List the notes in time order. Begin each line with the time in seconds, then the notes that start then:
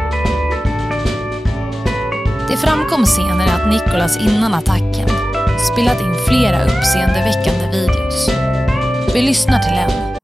Already playing: D2 D3 A3 D4 F#4 A4 B4 D5
0.10 A4 B4, snare
0.25 A3 D4 F#4 A4 D5, kick, snare, hi-hat pedal
0.49 D4 F#4 A4 D5, snare
0.65 A1 D3 A3 D4 F#4 A4, kick, snare
0.78 snare
0.90 D5, snare
0.98 snare
1.04 A3 D4 F#4 A4 D5, kick, snare, hi-hat pedal
1.08 A4
1.30 D4 F#4 A4, snare
1.45 A1 A2 E3 G3 C#4 G4 A4 D5, kick, snare
1.67 C#5
1.71 snare
1.84 G3 C#4 G4 A4 B4 C#5, kick, snare, hi-hat pedal
1.88 A4
2.11 G3 C#4 G4 A4 C#5, snare
2.25 E1 A2 E3 G3 C#4 G4 A4, kick, snare
2.38 snare
2.51 snare
2.58 snare
2.65 G3 C#4 G4 A4 C#5, kick, snare, hi-hat pedal
2.90 G3 C#4 G4 A4, snare
3.06 D2 D3 A3 D4 F#4 A4 D5, kick, snare
3.31 snare
3.45 A3 D4 F#4 A4 C#5 D5 E5, kick, snare, hi-hat pedal
3.67 F#4 A4 D5
3.71 D4 F#4 A4 D5, snare
3.86 A1 D3 A3 D4 F#4 A4 F#5, kick, snare
3.99 snare
4.12 snare
4.19 snare
4.26 A3 D4 F#4 A4 D5, kick, snare, hi-hat pedal
4.51 D4 F#4 A4, snare
4.67 G1 G3 D4 E4 B4, kick, snare
4.92 snare
5.06 G3 D4 E4 G4 A4 B4 D5 E5, kick, snare, hi-hat pedal
5.32 D4 E4 G4 B4 E5, snare
5.46 A1 G3 D4 E4 B4, kick, snare
5.60 snare
5.72 snare
5.80 snare
5.86 B1 G3 D4 E4 G4 B4 D5 E5, kick, snare, hi-hat pedal
5.91 B4
6.12 D4 E4 B4, snare
6.20 snare
6.27 C2 C3 E3 G3 C4 E4 C5 E5, kick, snare
6.52 snare
6.67 C4 E4 G4 B4 C5 E5 G5, kick, snare, hi-hat pedal
6.88 G4 C5
6.93 G3 C4 E4 C5 E5, snare
7.07 G2 C3 E3 G3 C4 E4 C5 A5, kick, snare
7.20 snare
7.32 snare
7.40 snare
7.47 G3 C4 E4 G4 C5 F#5, kick, snare, hi-hat pedal
7.72 G3 C4 E4 C5, snare
7.87 D2 D3 A3 C4 F#4 C5 D5, kick, snare
8.12 snare
8.27 C2 A3 C4 F#4 A4 C5 D5 E5, kick, snare, hi-hat pedal
8.52 F#4 D5, snare
8.67 B1 D3 A3 C4 F#4 C5 D5, kick, snare
8.80 snare
8.93 snare
9.00 snare
9.07 A1 A3 C4 F#4 C5 E5, kick, snare, hi-hat pedal
9.33 C4 F#4 C5, snare
9.48 G1 G3 D4 G4 A4 B4 D5 G5, kick, snare
9.73 B4, snare
9.87 G3 D4 G4 B4 D5, kick, snare, hi-hat pedal
10.13 G4 B4 D5, snare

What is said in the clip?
Det framkom senare att Nicholas innan attacken spelat in flera uppseendeväckande videos. Vi lyssnar till en.